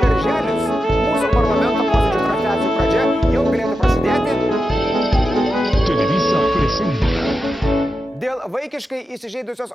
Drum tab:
SD |--ooooooooo--ooooo|--oooooooo---ooooo|--o-ooooooo--ooooo|-ooooooooooo-ooooo|
BD |o-------o---o-----|o-------o---o-----|o-------o---o-----|o-------o---o-----|

SD |------------------|
BD |o-----------------|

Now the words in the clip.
darželis. Mūsų parlamento posėdžių transliacijų pradžia jau galėtų prasidėti. Televisa presenta. Dėl vaikiškai įsižeidusios